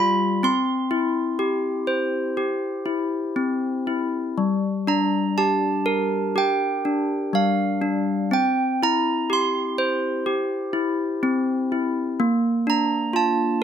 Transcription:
handbells
Already playing: G3 F4 G4 B5
0.43 C4 C6
0.91 E4
1.39 G4
1.87 C5
2.37 G4
2.86 E4
3.36 C4
3.87 E4
4.38 G3
4.87 D4 A#5
5.38 G4 A5
5.86 A#4
6.36 G4 G5
6.85 D4
7.33 G3 F5
7.82 D4
8.31 C4 G5
8.83 E4 A#5
9.30 G4 C6
9.78 C5
10.26 G4
10.73 E4
11.23 C4
11.72 E4
12.20 A#3
12.67 D4 A#5
13.13 F4 A5

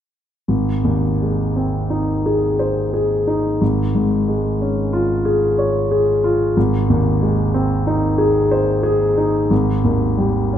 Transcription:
grand piano
0.48 G#1
0.84 D#2
1.22 G#3
1.56 C4
1.90 D#4
2.26 G#4
2.59 C5
2.94 G#4
3.27 D#4
3.61 G#1
3.95 G#2
4.28 G#3
4.61 C#4
4.93 F4
5.25 G#4
5.58 C#5
5.91 G#4
6.24 F4
6.57 G#1
6.90 D#2
7.22 G#3
7.54 C4
7.87 D#4
8.18 G#4
8.51 C5
8.83 G#4
9.17 D#4
9.50 G#1
9.84 D#2
10.17 G3
10.53 C#4

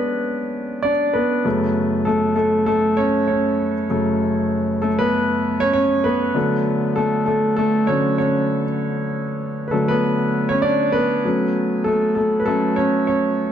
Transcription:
grand piano
Already playing: G#3 B3 C#4 D4 B4 C#5 D5
0.83 D4 D5
1.13 B3 B4
1.44 F#2 C#3 A3
2.05 A3 A4
2.36 A3 A4
2.66 A3 A4
2.97 C#4 C#5
3.28 C#4 C#5
3.90 F#2 C#3 A3
4.82 A3 A4
4.99 B3 B4
5.60 C#4 C#5
5.73 C#4 C#5
6.04 B3 B4
6.35 D3 F#3 A3
6.96 A3 A4
7.26 A3 A4
7.56 A3 A4
7.87 D3 F#3 A3 C#4 C#5
8.18 C#4 C#5
9.68 A4 B4
9.72 D3 F#3 A3
9.88 B3 B4
10.49 C#4 C#5
10.62 D4 D5
10.92 B3 B4
11.25 F#3 A3 C#4
11.84 A3 A4
12.15 A3 A4
12.40 B4
12.46 F#3 A3 C#4 A4
12.76 C#4 C#5
13.07 C#4 C#5

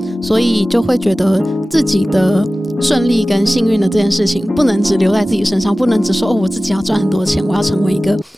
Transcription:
tine electric piano
Already playing: F#3 A#3 C#4 D#4 F4
0.34 F#3 A#3 C#4 D#4 F4
1.38 D#3 G#3 C#4 D#4 G#4
1.73 D#3 G#3 C#4 D#4 G#4
2.08 D#3 G#3 C#4 D#4 G#4
2.77 F3 A#3 C4 C#4 G#4
3.45 F3 A#3 C4 C#4 G#4
4.48 F#3 A#3 C#4 D#4 F4
4.83 F#3 A#3 C#4 D#4 F4
5.86 F#3 A#3 C#4 D#4 F4
6.90 D#3 G#3 C#4 D#4 G#4
7.25 D#3 G#3 C#4 D#4 G#4
7.59 D#3 G#3 C#4 D#4 G#4

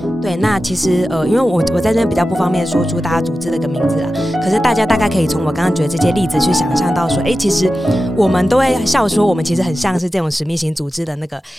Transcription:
upright piano
Already playing: B4
0.02 E3 B3 G#4
0.42 B1
0.83 D#3 B3 F#4
1.22 D#3 B3 F#4
1.60 E2 C#5
1.97 E3 B3 G#4 D#5
2.16 E5
2.35 E3 B3 G#4 F#5
2.54 E5
2.72 G#1 D#5
3.10 E3 B3 B4
3.47 E3 B3 B4
3.76 D#5
3.80 A1 C#5
4.15 E3 C#4 A4 E5
4.34 F#5
4.53 E3 C#4 A4 G#5
4.70 F#5
4.88 E2 E5
5.26 E3 C#4 A4
5.64 E3 C#4 A4
5.99 B1 F#5
6.34 D#3 B3 A4 G#5
6.52 A5
6.71 D#3 B3 A4 G#5
6.89 F#5
7.08 C#2 E5
7.48 E3 G#3 G#4
7.65 C#5
7.85 B1 F#3 B3 A4 D#5
8.25 E2 D#5
8.66 E3 B3 G#4 E5
9.11 E3 B3 G#4
9.52 B2
9.93 E3 B3 G#4

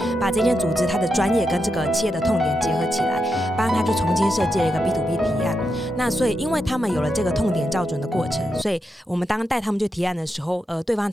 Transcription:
grand piano
0.01 D#2 B4
0.39 F#3 B3 F#4 E5
0.59 D#5
0.76 F#3 B3 F#4 D#5
0.93 F#5
1.11 E2 G5
1.28 E5
1.47 G3 B3 E4 G5
1.85 G3 B3 E4 E5
2.22 E2 E5
2.40 F#5
2.61 G#3 B3 E4 G#5
2.81 F#5
2.98 G#3 B3 E4 F#5
3.17 G#5
3.32 F#2 F#5
3.69 A3 B3 D#4 B5
3.88 A5
4.07 A3 B3 D#4 A5
4.22 B5
4.40 G#1 G#5
4.59 F#5
4.77 G#3 B3 E4 E5
5.19 A1 E3 A3 E4 D#5
5.40 C#5
5.59 B1 B4
6.06 D#3 F#3 B3
6.50 D#3 F#3 B3
6.89 E1 E2 B4
7.09 C#5
7.31 E3 G#3 B3 D#5
7.51 E5
7.73 E3 G#3 B3
8.12 B0 B1 F#5
8.30 E5
8.52 F#3 A3 B3 D#5

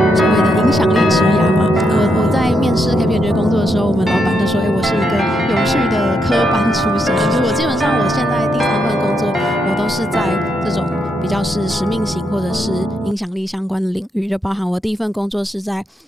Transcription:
church bells
Already playing: F#3 F#4 F#5
0.18 G#3 D#4 D#5
0.57 F#3
0.96 E3 D#4 D#5
1.36 G#3
1.76 A3 E4 E5
2.14 B3
2.52 G#3
2.92 F3
3.30 A3
4.07 C4 A4 A5
4.83 C4 A4 E5
5.02 F5
5.19 G5
5.40 F5
5.57 C4 E5
6.32 E4 A4 D5
7.07 E4 A4 C5
7.80 D4 D5
8.59 F4 B4 G5
9.35 F4 B4 F5
10.13 E3 E5
10.92 E4 G#4
11.71 E4 G#4
12.50 A3

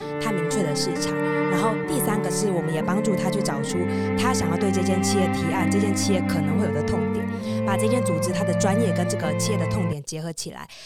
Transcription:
cello
0.01 D3 D4 A4
0.48 F#3 C4
0.95 D3 D4 A#4
1.41 F#3
1.86 D3 F#3 A4
2.33 F#3
2.56 A#4
2.79 D3 A3 C5
3.26 F#3
3.48 A#4
3.69 G2 G3 C4 A4
4.16 G3
4.61 G2 G4
5.08 G3
5.53 G2 D#4
6.02 G3 D4
6.51 G2 A#3 A4
6.97 G3
7.19 A#4
7.41 A2 A3 C5
7.88 F3 G3
8.31 A2 F3 D5
8.80 F3
9.23 A2 A3 C5
9.72 F3

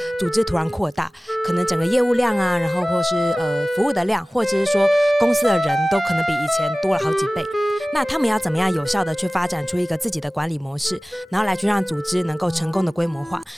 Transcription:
clarinet
Already playing: B4
0.26 A4
0.50 G#4
1.29 A4
1.80 B4
2.31 C5
2.82 E5
3.37 B4
4.40 C5
4.66 D5
5.44 E5
5.69 G5
5.95 F5
6.48 E5
6.74 D5
7.01 G4
7.27 A4
7.53 G#4
7.80 D5
8.04 C5
8.46 B4
8.57 A4
8.85 B4
9.14 C5
10.84 A4
11.12 B4
11.38 C5
11.63 B4
11.93 A4
12.46 E3
12.74 F4
13.01 E4

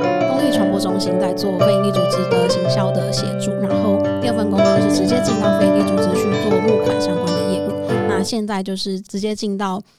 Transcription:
steel-string acoustic guitar
Already playing: D3 C4
0.02 F#3 F4
0.21 E4
0.36 C4 D4
0.54 A2 C4
0.89 A4
1.06 F#3
1.40 D4
1.59 C3 G3 G4 D5
1.94 G4 D5
2.13 G3 C5
2.31 A#4
2.45 G4 C5
2.65 C3 G4
2.99 G4
3.17 G3
3.70 G2 D4
4.04 G3
4.22 D3
4.55 B3 E4
4.65 D4
4.76 D3 D4
4.94 B3
5.08 G3 E4
5.26 D3 G4
5.44 E4
5.60 G3 D4
5.78 G2 G4
5.97 A4
6.12 B3 G4
6.32 D3 E4
6.51 A4
6.65 D4 B4
6.83 D3 B4
7.16 B3
7.27 D4
7.35 D3
7.69 D4
7.89 G2 D3 B3 F4 A4

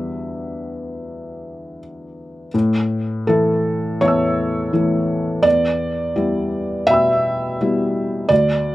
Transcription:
felt piano
Already playing: E2 G3 B3 D4 E5
2.54 A2
3.27 E3 A3 E4 A4
4.01 E2 C#5 E5 A5
4.08 E6
4.73 E3 A3 E4
5.43 E2 D5
6.16 G3 B3 E4
6.87 B2 E5 G5
6.91 B5 E6
7.61 G3 B3 E4
8.29 D2 D5

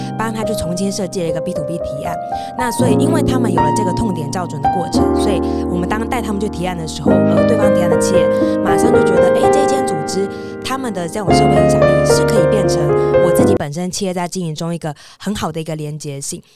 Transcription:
grand piano
Already playing: C3 G3 C4 D#4 A#4 G5
0.43 D#5
1.28 C5
1.56 D5
1.81 D#5
2.05 F5
2.32 G5
2.59 A#5
2.79 A#2 F3
2.85 C4 C#4
2.91 G#4
3.58 A#5
4.64 G5
4.94 D#2 D#3 C#4 F4
4.99 G4
7.06 G#2 D#3 C4 G4 A#4
7.11 D#5
7.37 D5
7.62 C5
7.92 A#4
8.14 C5
8.41 D#4
8.68 G4
8.82 D#3 A#3 D#4 G#4
8.94 A#4
9.17 C5
9.43 G4
11.27 D2 D3 C4 F4 G#4 F5
11.56 D#5
11.82 D5
12.10 A#4
12.36 C5
12.63 F4
12.89 G#4
13.14 C5
13.39 G2 G3 B3 D#4 F4 B4

